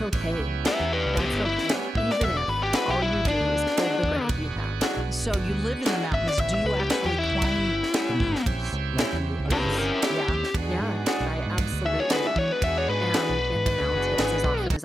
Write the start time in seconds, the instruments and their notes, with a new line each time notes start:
0.12 fingered electric bass A1, tonewheel organ B3 C#4 E4 G4, kick, ride bell
0.39 fingered electric bass C#2
0.65 clean electric guitar A2 G3 B3 C#4, lead electric guitar G4 E5, snare, ride bell
0.80 fingered electric bass E2
0.92 lead electric guitar G4 B4
1.06 fingered electric bass C#2
1.17 lead electric guitar B3 G4, kick, ride bell
1.32 fingered electric bass G1
1.45 lead electric guitar E4
1.58 snare
1.69 clean electric guitar A2 G3 B3 C#4, snare, ride bell
1.95 fingered electric bass A2, lead electric guitar E5, kick
2.10 lead electric guitar D5, snare
2.20 fingered electric bass E1, tonewheel organ B3 D4 F#4 G#4, lead electric guitar E5, kick, ride bell
2.37 lead electric guitar D5
2.48 fingered electric bass G#1, lead electric guitar B4
2.63 lead electric guitar G4
2.73 clean electric guitar E3 G#3 D4 F#4, lead electric guitar B4, snare, ride bell
2.88 fingered electric bass B1, lead electric guitar G4
3.02 lead electric guitar E4
3.14 fingered electric bass G#1
3.25 lead electric guitar D4, kick, ride bell
3.40 fingered electric bass D2
3.66 snare
3.77 clean electric guitar E3 G#3 D4 F#4, snare, ride bell
4.03 fingered electric bass E2, kick
4.29 fingered electric bass E1, kick, ride bell
4.56 fingered electric bass G#1
4.81 clean electric guitar E3 G#3 D4 F#4, snare, ride bell
4.97 fingered electric bass B1
5.23 fingered electric bass G#1
5.33 kick, ride bell
5.49 fingered electric bass D2
5.85 clean electric guitar E3 G#3 D4 F#4, snare, ride bell
6.12 fingered electric bass G#1, lead electric guitar E5, kick
6.27 lead electric guitar D5, snare
6.38 fingered electric bass A1, tonewheel organ B3 C#4 E4 G4, lead electric guitar E5, kick, ride bell
6.54 lead electric guitar E5
6.64 fingered electric bass C#2, lead electric guitar B4
6.80 lead electric guitar G4
6.89 clean electric guitar A2 G3 B3 C#4, lead electric guitar B4, snare, ride bell
7.05 fingered electric bass E2, lead electric guitar G4
7.18 lead electric guitar E4
7.31 fingered electric bass C#2
7.42 lead electric guitar E4, kick, ride bell
7.57 fingered electric bass G1
7.83 snare
7.94 clean electric guitar A2 G3 B3 C#4, snare, ride bell
8.20 fingered electric bass G1, kick
8.35 snare
8.46 fingered electric bass A#1, tonewheel organ C4 C#4 E4 G4, kick, ride bell
8.72 fingered electric bass C#2
8.98 clean electric guitar A#2 G3 C#4 E4, snare, ride bell
9.13 fingered electric bass E2
9.39 fingered electric bass C#2
9.50 lead electric guitar G4 B4, kick, ride bell
9.65 fingered electric bass G1
9.78 lead electric guitar C#4 A#4
10.02 clean electric guitar A#2 G3 C#4 E4, lead electric guitar G4, snare, ride bell
10.28 fingered electric bass D#2, kick
10.43 snare
10.54 fingered electric bass E2, tonewheel organ G#3 B3 D4 F#4, string section D4 F#4 G#4, kick, ride bell
10.80 fingered electric bass G#2
11.06 clean electric guitar E3 D4 F#4 G#4, snare, ride bell
11.20 fingered electric bass B1
11.46 fingered electric bass G#2
11.58 kick, ride bell
11.72 fingered electric bass D2
11.83 string section D4 F#4 G#4, lead electric guitar E5
12.00 lead electric guitar C#5
12.10 clean electric guitar E3 D4 F#4 G#4, lead electric guitar B4, snare, ride bell
12.27 lead electric guitar E5
12.36 fingered electric bass E3, lead electric guitar C#5, kick
12.52 lead electric guitar B4
12.62 fingered electric bass E2, string section D4 F#4 G#4, lead electric guitar E5, kick, ride bell
12.78 lead electric guitar C#5
12.89 fingered electric bass G#2, lead electric guitar B4
13.14 clean electric guitar E3 D4 F#4 G#4, lead electric guitar B4, snare, ride bell
13.29 fingered electric bass B1
13.55 fingered electric bass G#2
13.66 kick, ride bell
13.81 fingered electric bass D2
13.91 fingered electric bass F#1, string section D4 F#4 G#4
14.18 fingered electric bass G#1, clean electric guitar E3 D4 F#4 G#4, snare, ride bell
14.44 fingered electric bass B1, kick
14.70 fingered electric bass B1, tonewheel organ A3 C#4 D#4 F#4, string section C#4 D#4 A4, kick, ride bell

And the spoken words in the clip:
okay. That's okay. Even if all you do is hold the ground you have. So you live in the mountains. Do you actually climb the mountains? Like, do you, are yes. you, yeah? Yeah, I absolutely am in the mountains as often as